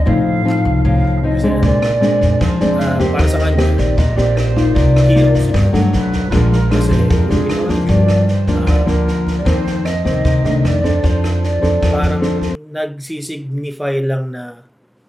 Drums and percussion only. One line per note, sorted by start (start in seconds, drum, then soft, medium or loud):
1.63 kick medium
1.63 snare soft
1.82 cross-stick medium
1.82 snare soft
2.02 snare soft
2.21 kick soft
2.21 snare soft
2.41 kick medium
2.41 cross-stick medium
2.41 snare soft
2.60 snare soft
2.80 snare soft
2.99 kick soft
2.99 snare soft
3.19 kick medium
3.19 cross-stick medium
3.19 snare soft
3.39 snare soft
3.59 cross-stick medium
3.59 snare soft
3.78 kick soft
3.78 snare soft
3.98 kick medium
3.98 snare soft
4.18 snare soft
4.37 cross-stick medium
4.37 snare soft
4.57 kick soft
4.57 snare soft
4.76 kick medium
4.76 snare soft
4.96 cross-stick medium
4.96 snare soft
5.16 snare soft
5.35 kick soft
5.35 snare soft
5.54 kick medium
5.54 cross-stick medium
5.54 snare soft
5.74 snare soft
5.93 snare soft
6.13 kick soft
6.13 snare soft
6.32 kick medium
6.32 cross-stick medium
6.32 snare soft
6.52 snare soft
6.72 cross-stick medium
6.72 snare soft
6.91 kick soft
6.91 snare soft
7.10 kick medium
7.10 snare soft
7.30 snare soft
7.49 cross-stick medium
7.49 snare soft
7.69 kick soft
7.69 snare soft
7.88 kick medium
7.88 snare soft
8.08 cross-stick medium
8.08 snare soft
8.28 snare soft
8.47 kick soft
8.47 snare soft
8.67 kick medium
8.67 cross-stick medium
8.67 snare soft
8.87 snare soft
9.08 snare soft
9.27 kick soft
9.27 snare soft
9.46 kick medium
9.46 cross-stick medium
9.46 snare soft
9.67 snare soft
9.86 cross-stick medium
9.86 snare soft
10.05 kick soft
10.05 snare soft
10.25 kick medium
10.25 snare soft
10.44 snare soft
10.65 cross-stick medium
10.65 snare soft
10.84 kick soft
10.84 snare soft
11.04 kick medium
11.04 snare soft
11.24 cross-stick medium
11.24 snare soft
11.44 snare soft
11.63 kick soft
11.63 snare soft
11.83 kick medium
11.83 cross-stick medium
11.83 snare soft
12.03 snare soft
12.22 snare soft
12.41 kick soft
12.41 snare soft